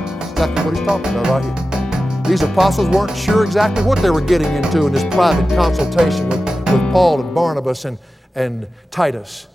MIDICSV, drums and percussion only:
0, 0, Header, 1, 2, 480
1, 0, Start_track
1, 0, Key_signature, 0, "major"
1, 0, Tempo, 677966
1, 881, Time_signature, 4, 2, 24, 8
1, 6377, End_track
2, 0, Start_track
2, 0, Title_t, "Pandeiro"
2, 48, Note_on_c, 9, 54, 36
2, 119, Note_off_c, 9, 54, 0
2, 148, Note_on_c, 9, 54, 60
2, 219, Note_off_c, 9, 54, 0
2, 259, Note_on_c, 9, 54, 71
2, 329, Note_off_c, 9, 54, 0
2, 400, Note_on_c, 9, 54, 90
2, 471, Note_off_c, 9, 54, 0
2, 527, Note_on_c, 9, 54, 35
2, 598, Note_off_c, 9, 54, 0
2, 628, Note_on_c, 9, 54, 61
2, 699, Note_off_c, 9, 54, 0
2, 738, Note_on_c, 9, 54, 73
2, 809, Note_off_c, 9, 54, 0
2, 881, Note_on_c, 9, 54, 88
2, 951, Note_off_c, 9, 54, 0
2, 1009, Note_on_c, 9, 54, 37
2, 1080, Note_off_c, 9, 54, 0
2, 1110, Note_on_c, 9, 54, 55
2, 1181, Note_off_c, 9, 54, 0
2, 1219, Note_on_c, 9, 54, 72
2, 1290, Note_off_c, 9, 54, 0
2, 1361, Note_on_c, 9, 54, 77
2, 1432, Note_off_c, 9, 54, 0
2, 1487, Note_on_c, 9, 54, 35
2, 1558, Note_off_c, 9, 54, 0
2, 1591, Note_on_c, 9, 54, 58
2, 1662, Note_off_c, 9, 54, 0
2, 1701, Note_on_c, 9, 54, 73
2, 1771, Note_off_c, 9, 54, 0
2, 1842, Note_on_c, 9, 54, 81
2, 1913, Note_off_c, 9, 54, 0
2, 1971, Note_on_c, 9, 54, 36
2, 2041, Note_off_c, 9, 54, 0
2, 2071, Note_on_c, 9, 54, 62
2, 2142, Note_off_c, 9, 54, 0
2, 2182, Note_on_c, 9, 54, 69
2, 2253, Note_off_c, 9, 54, 0
2, 2322, Note_on_c, 9, 54, 81
2, 2393, Note_off_c, 9, 54, 0
2, 2448, Note_on_c, 9, 54, 34
2, 2519, Note_off_c, 9, 54, 0
2, 2552, Note_on_c, 9, 54, 60
2, 2623, Note_off_c, 9, 54, 0
2, 2663, Note_on_c, 9, 54, 74
2, 2734, Note_off_c, 9, 54, 0
2, 2804, Note_on_c, 9, 54, 77
2, 2875, Note_off_c, 9, 54, 0
2, 2932, Note_on_c, 9, 54, 38
2, 3003, Note_off_c, 9, 54, 0
2, 3032, Note_on_c, 9, 54, 60
2, 3103, Note_off_c, 9, 54, 0
2, 3140, Note_on_c, 9, 54, 71
2, 3210, Note_off_c, 9, 54, 0
2, 3281, Note_on_c, 9, 54, 84
2, 3352, Note_off_c, 9, 54, 0
2, 3409, Note_on_c, 9, 54, 36
2, 3480, Note_off_c, 9, 54, 0
2, 3513, Note_on_c, 9, 54, 59
2, 3584, Note_off_c, 9, 54, 0
2, 3622, Note_on_c, 9, 54, 70
2, 3693, Note_off_c, 9, 54, 0
2, 3761, Note_on_c, 9, 54, 87
2, 3832, Note_off_c, 9, 54, 0
2, 3889, Note_on_c, 9, 54, 36
2, 3960, Note_off_c, 9, 54, 0
2, 3991, Note_on_c, 9, 54, 58
2, 4061, Note_off_c, 9, 54, 0
2, 4099, Note_on_c, 9, 54, 68
2, 4170, Note_off_c, 9, 54, 0
2, 4238, Note_on_c, 9, 54, 84
2, 4308, Note_off_c, 9, 54, 0
2, 4366, Note_on_c, 9, 54, 36
2, 4437, Note_off_c, 9, 54, 0
2, 4468, Note_on_c, 9, 54, 67
2, 4539, Note_off_c, 9, 54, 0
2, 4580, Note_on_c, 9, 54, 75
2, 4650, Note_off_c, 9, 54, 0
2, 4719, Note_on_c, 9, 54, 102
2, 4790, Note_off_c, 9, 54, 0
2, 6377, End_track
0, 0, End_of_file